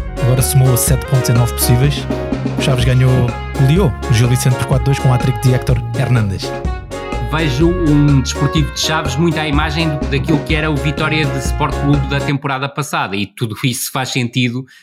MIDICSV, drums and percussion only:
0, 0, Header, 1, 2, 480
1, 0, Start_track
1, 0, Key_signature, -5, "major"
1, 0, Tempo, 481155
1, 877, Time_signature, 4, 2, 24, 8
1, 12265, End_track
2, 0, Start_track
2, 0, Title_t, "Drums"
2, 168, Note_on_c, 9, 42, 86
2, 179, Note_on_c, 9, 54, 71
2, 267, Note_off_c, 9, 42, 0
2, 279, Note_off_c, 9, 54, 0
2, 387, Note_on_c, 9, 37, 115
2, 390, Note_on_c, 9, 42, 54
2, 487, Note_off_c, 9, 37, 0
2, 490, Note_off_c, 9, 42, 0
2, 636, Note_on_c, 9, 54, 77
2, 651, Note_on_c, 9, 42, 88
2, 736, Note_off_c, 9, 54, 0
2, 750, Note_off_c, 9, 42, 0
2, 872, Note_on_c, 9, 42, 68
2, 873, Note_on_c, 9, 36, 113
2, 972, Note_off_c, 9, 42, 0
2, 973, Note_off_c, 9, 36, 0
2, 1140, Note_on_c, 9, 42, 90
2, 1140, Note_on_c, 9, 54, 86
2, 1239, Note_off_c, 9, 54, 0
2, 1240, Note_off_c, 9, 42, 0
2, 1352, Note_on_c, 9, 37, 121
2, 1354, Note_on_c, 9, 42, 75
2, 1452, Note_off_c, 9, 37, 0
2, 1453, Note_off_c, 9, 42, 0
2, 1610, Note_on_c, 9, 42, 81
2, 1616, Note_on_c, 9, 54, 91
2, 1710, Note_off_c, 9, 42, 0
2, 1715, Note_off_c, 9, 54, 0
2, 1833, Note_on_c, 9, 36, 110
2, 1835, Note_on_c, 9, 38, 55
2, 1933, Note_off_c, 9, 36, 0
2, 1935, Note_off_c, 9, 38, 0
2, 1964, Note_on_c, 9, 38, 50
2, 2064, Note_off_c, 9, 38, 0
2, 2095, Note_on_c, 9, 38, 75
2, 2105, Note_on_c, 9, 54, 77
2, 2195, Note_off_c, 9, 38, 0
2, 2205, Note_off_c, 9, 54, 0
2, 2315, Note_on_c, 9, 38, 86
2, 2414, Note_off_c, 9, 38, 0
2, 2447, Note_on_c, 9, 38, 85
2, 2547, Note_off_c, 9, 38, 0
2, 2565, Note_on_c, 9, 54, 79
2, 2577, Note_on_c, 9, 38, 100
2, 2665, Note_off_c, 9, 54, 0
2, 2677, Note_off_c, 9, 38, 0
2, 2691, Note_on_c, 9, 38, 84
2, 2790, Note_off_c, 9, 38, 0
2, 2798, Note_on_c, 9, 36, 109
2, 2798, Note_on_c, 9, 49, 86
2, 2898, Note_off_c, 9, 36, 0
2, 2898, Note_off_c, 9, 49, 0
2, 3066, Note_on_c, 9, 54, 78
2, 3069, Note_on_c, 9, 42, 84
2, 3166, Note_off_c, 9, 54, 0
2, 3168, Note_off_c, 9, 42, 0
2, 3275, Note_on_c, 9, 37, 108
2, 3277, Note_on_c, 9, 42, 64
2, 3375, Note_off_c, 9, 37, 0
2, 3377, Note_off_c, 9, 42, 0
2, 3535, Note_on_c, 9, 42, 88
2, 3539, Note_on_c, 9, 54, 85
2, 3542, Note_on_c, 9, 37, 62
2, 3635, Note_off_c, 9, 42, 0
2, 3639, Note_off_c, 9, 54, 0
2, 3642, Note_off_c, 9, 37, 0
2, 3754, Note_on_c, 9, 36, 108
2, 3764, Note_on_c, 9, 42, 65
2, 3854, Note_off_c, 9, 36, 0
2, 3864, Note_off_c, 9, 42, 0
2, 4015, Note_on_c, 9, 42, 94
2, 4024, Note_on_c, 9, 54, 71
2, 4115, Note_off_c, 9, 42, 0
2, 4124, Note_off_c, 9, 54, 0
2, 4232, Note_on_c, 9, 37, 104
2, 4235, Note_on_c, 9, 42, 54
2, 4331, Note_off_c, 9, 37, 0
2, 4334, Note_off_c, 9, 42, 0
2, 4478, Note_on_c, 9, 54, 78
2, 4496, Note_on_c, 9, 42, 100
2, 4577, Note_off_c, 9, 54, 0
2, 4595, Note_off_c, 9, 42, 0
2, 4713, Note_on_c, 9, 36, 113
2, 4714, Note_on_c, 9, 42, 58
2, 4813, Note_off_c, 9, 36, 0
2, 4814, Note_off_c, 9, 42, 0
2, 4978, Note_on_c, 9, 54, 77
2, 4979, Note_on_c, 9, 42, 85
2, 5078, Note_off_c, 9, 42, 0
2, 5078, Note_off_c, 9, 54, 0
2, 5190, Note_on_c, 9, 37, 123
2, 5192, Note_on_c, 9, 42, 68
2, 5290, Note_off_c, 9, 37, 0
2, 5291, Note_off_c, 9, 42, 0
2, 5446, Note_on_c, 9, 42, 81
2, 5453, Note_on_c, 9, 54, 81
2, 5546, Note_off_c, 9, 42, 0
2, 5552, Note_off_c, 9, 54, 0
2, 5669, Note_on_c, 9, 36, 108
2, 5680, Note_on_c, 9, 42, 70
2, 5769, Note_off_c, 9, 36, 0
2, 5780, Note_off_c, 9, 42, 0
2, 5924, Note_on_c, 9, 42, 86
2, 5939, Note_on_c, 9, 54, 80
2, 6024, Note_off_c, 9, 42, 0
2, 6039, Note_off_c, 9, 54, 0
2, 6150, Note_on_c, 9, 37, 110
2, 6153, Note_on_c, 9, 42, 55
2, 6250, Note_off_c, 9, 37, 0
2, 6253, Note_off_c, 9, 42, 0
2, 6398, Note_on_c, 9, 54, 77
2, 6412, Note_on_c, 9, 42, 89
2, 6498, Note_off_c, 9, 54, 0
2, 6511, Note_off_c, 9, 42, 0
2, 6520, Note_on_c, 9, 37, 68
2, 6620, Note_off_c, 9, 37, 0
2, 6631, Note_on_c, 9, 36, 101
2, 6631, Note_on_c, 9, 42, 54
2, 6731, Note_off_c, 9, 36, 0
2, 6731, Note_off_c, 9, 42, 0
2, 6897, Note_on_c, 9, 42, 88
2, 6901, Note_on_c, 9, 54, 81
2, 6997, Note_off_c, 9, 42, 0
2, 7001, Note_off_c, 9, 54, 0
2, 7106, Note_on_c, 9, 37, 117
2, 7108, Note_on_c, 9, 42, 68
2, 7206, Note_off_c, 9, 37, 0
2, 7208, Note_off_c, 9, 42, 0
2, 7364, Note_on_c, 9, 42, 88
2, 7374, Note_on_c, 9, 54, 73
2, 7464, Note_off_c, 9, 42, 0
2, 7474, Note_off_c, 9, 54, 0
2, 7588, Note_on_c, 9, 36, 97
2, 7595, Note_on_c, 9, 42, 63
2, 7688, Note_off_c, 9, 36, 0
2, 7695, Note_off_c, 9, 42, 0
2, 7844, Note_on_c, 9, 42, 90
2, 7860, Note_on_c, 9, 54, 67
2, 7944, Note_off_c, 9, 42, 0
2, 7960, Note_off_c, 9, 54, 0
2, 8063, Note_on_c, 9, 37, 103
2, 8066, Note_on_c, 9, 42, 61
2, 8163, Note_off_c, 9, 37, 0
2, 8166, Note_off_c, 9, 42, 0
2, 8316, Note_on_c, 9, 54, 75
2, 8328, Note_on_c, 9, 42, 96
2, 8416, Note_off_c, 9, 54, 0
2, 8428, Note_off_c, 9, 42, 0
2, 8550, Note_on_c, 9, 42, 63
2, 8551, Note_on_c, 9, 36, 110
2, 8650, Note_off_c, 9, 42, 0
2, 8651, Note_off_c, 9, 36, 0
2, 8814, Note_on_c, 9, 54, 82
2, 8818, Note_on_c, 9, 42, 81
2, 8914, Note_off_c, 9, 54, 0
2, 8918, Note_off_c, 9, 42, 0
2, 9030, Note_on_c, 9, 37, 112
2, 9032, Note_on_c, 9, 42, 60
2, 9130, Note_off_c, 9, 37, 0
2, 9132, Note_off_c, 9, 42, 0
2, 9287, Note_on_c, 9, 42, 82
2, 9291, Note_on_c, 9, 54, 83
2, 9387, Note_off_c, 9, 42, 0
2, 9391, Note_off_c, 9, 54, 0
2, 9509, Note_on_c, 9, 36, 118
2, 9517, Note_on_c, 9, 42, 68
2, 9608, Note_off_c, 9, 36, 0
2, 9617, Note_off_c, 9, 42, 0
2, 9767, Note_on_c, 9, 42, 89
2, 9779, Note_on_c, 9, 54, 77
2, 9867, Note_off_c, 9, 42, 0
2, 9879, Note_off_c, 9, 54, 0
2, 9990, Note_on_c, 9, 38, 55
2, 10090, Note_off_c, 9, 38, 0
2, 10149, Note_on_c, 9, 45, 71
2, 10239, Note_on_c, 9, 54, 85
2, 10249, Note_off_c, 9, 45, 0
2, 10309, Note_on_c, 9, 38, 108
2, 10339, Note_off_c, 9, 54, 0
2, 10408, Note_off_c, 9, 38, 0
2, 10468, Note_on_c, 9, 55, 77
2, 10469, Note_on_c, 9, 36, 115
2, 10568, Note_off_c, 9, 55, 0
2, 10569, Note_off_c, 9, 36, 0
2, 10735, Note_on_c, 9, 54, 87
2, 10738, Note_on_c, 9, 42, 92
2, 10835, Note_off_c, 9, 54, 0
2, 10838, Note_off_c, 9, 42, 0
2, 10949, Note_on_c, 9, 37, 122
2, 10950, Note_on_c, 9, 42, 70
2, 11048, Note_off_c, 9, 37, 0
2, 11050, Note_off_c, 9, 42, 0
2, 11203, Note_on_c, 9, 42, 84
2, 11209, Note_on_c, 9, 54, 86
2, 11210, Note_on_c, 9, 37, 65
2, 11303, Note_off_c, 9, 42, 0
2, 11309, Note_off_c, 9, 54, 0
2, 11310, Note_off_c, 9, 37, 0
2, 11427, Note_on_c, 9, 36, 107
2, 11435, Note_on_c, 9, 42, 62
2, 11526, Note_off_c, 9, 36, 0
2, 11535, Note_off_c, 9, 42, 0
2, 11688, Note_on_c, 9, 42, 98
2, 11696, Note_on_c, 9, 54, 80
2, 11788, Note_off_c, 9, 42, 0
2, 11796, Note_off_c, 9, 54, 0
2, 11906, Note_on_c, 9, 37, 109
2, 11909, Note_on_c, 9, 42, 52
2, 12006, Note_off_c, 9, 37, 0
2, 12009, Note_off_c, 9, 42, 0
2, 12154, Note_on_c, 9, 54, 80
2, 12169, Note_on_c, 9, 42, 103
2, 12254, Note_off_c, 9, 54, 0
2, 12265, Note_off_c, 9, 42, 0
2, 12265, End_track
0, 0, End_of_file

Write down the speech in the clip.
agora somou 7 pontos em 9 possíveis. O Chaves ganhou, goleou o Gil Vicente por 4-2 com o hat de Héctor Hernández. Vejo um desportivo de Chaves muito à imagem do, daquilo que era o Vitória de Sport Clube da temporada passada e tudo isso faz sentido